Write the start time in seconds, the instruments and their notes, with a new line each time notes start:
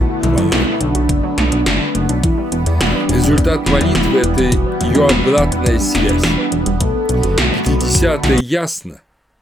Already playing: analog synth pad D3 A3 B3, soft synth lead E4
0.09 synth arpeggio sound F#4
0.23 analog synth bass B1, synth arpeggio sound D3, closed hi-hat, mid tom
0.38 analog synth bass F#1, synth arpeggio sound F#3, closed hi-hat, mid tom
0.52 analog synth bass B1, synth arpeggio sound A3, snare, closed hi-hat
0.66 synth arpeggio sound B3
0.81 analog synth bass B1, synth arpeggio sound D3, soft synth lead D4, closed hi-hat
0.95 analog synth bass B1, synth arpeggio sound F#4, closed hi-hat
1.09 analog synth bass F#1, synth arpeggio sound D3, kick, closed hi-hat
1.23 synth arpeggio sound F#3
1.38 analog synth bass B1, synth arpeggio sound A3, snare, closed hi-hat
1.52 analog synth bass B1, synth arpeggio sound B3, closed hi-hat
1.66 analog synth bass F#1, synth arpeggio sound D3, snare, closed hi-hat
1.81 synth arpeggio sound D3
1.95 analog synth bass F#1, synth arpeggio sound A3, closed hi-hat
2.09 analog synth bass B1, synth arpeggio sound D4, closed hi-hat
2.23 analog synth bass E1, synth arpeggio sound E3, analog synth pad E3 G3, soft synth lead E4, kick, closed hi-hat
2.38 synth arpeggio sound G3
2.52 analog synth bass E1, synth arpeggio sound B3, closed hi-hat
2.66 analog synth bass E2, synth arpeggio sound E4, closed hi-hat
2.81 analog synth bass E1, synth arpeggio sound E3, soft synth lead D4, snare, closed hi-hat
2.95 synth arpeggio sound B4
3.09 analog synth bass E1, synth arpeggio sound E3, closed hi-hat
3.23 analog synth bass E1, synth arpeggio sound G3, closed hi-hat
3.38 analog synth bass E2, synth arpeggio sound B3, kick, closed hi-hat
3.52 synth arpeggio sound E4
3.66 analog synth bass E1, synth arpeggio sound E3, soft synth lead E4, snare, closed hi-hat
3.81 analog synth bass E1, synth arpeggio sound B4, closed hi-hat, mid tom
3.95 analog synth bass E1, synth arpeggio sound E3, snare, closed hi-hat
4.09 synth arpeggio sound G3
4.23 analog synth bass E1, synth arpeggio sound B3, closed hi-hat
4.38 analog synth bass E1, synth arpeggio sound E4, closed hi-hat, mid tom
4.52 analog synth bass E1, synth arpeggio sound E3, soft synth lead F#4, kick, closed hi-hat
4.66 synth arpeggio sound B4
4.81 analog synth bass E1, synth arpeggio sound E3, closed hi-hat, mid tom
4.95 analog synth bass E2, synth arpeggio sound G3, closed hi-hat, mid tom
5.09 analog synth bass E1, synth arpeggio sound B3, snare, closed hi-hat
5.24 synth arpeggio sound E4
5.38 analog synth bass E1, synth arpeggio sound E3, soft synth lead D4, closed hi-hat
5.52 analog synth bass E1, synth arpeggio sound B4, closed hi-hat
5.66 analog synth bass E2, synth arpeggio sound E3, kick, closed hi-hat
5.81 synth arpeggio sound G3
5.95 analog synth bass E1, synth arpeggio sound B3, snare, closed hi-hat
6.09 analog synth bass E1, synth arpeggio sound E4, closed hi-hat
6.23 analog synth bass E1, synth arpeggio sound E3, snare, closed hi-hat
6.38 synth arpeggio sound B4
6.52 analog synth bass E1, synth arpeggio sound E3, closed hi-hat
6.66 analog synth bass E1, synth arpeggio sound G3, closed hi-hat
6.81 analog synth bass B1, analog synth pad D3 A3, synth arpeggio sound A3, soft synth lead A4, kick, closed hi-hat
6.95 synth arpeggio sound B3
7.09 analog synth bass B1, synth arpeggio sound D3, closed hi-hat
7.23 analog synth bass F#1, synth arpeggio sound F#4, closed hi-hat
7.38 analog synth bass B1, synth arpeggio sound D3, soft synth lead F#4, snare, closed hi-hat
7.52 synth arpeggio sound F#3
7.66 analog synth bass B1, synth arpeggio sound A3, closed hi-hat
7.81 analog synth bass B1, synth arpeggio sound B3, closed hi-hat
7.95 analog synth bass F#1, synth arpeggio sound D3, kick, closed hi-hat
8.09 synth arpeggio sound F#4
8.23 analog synth bass B1, synth arpeggio sound D3, soft synth lead F#4, snare, closed hi-hat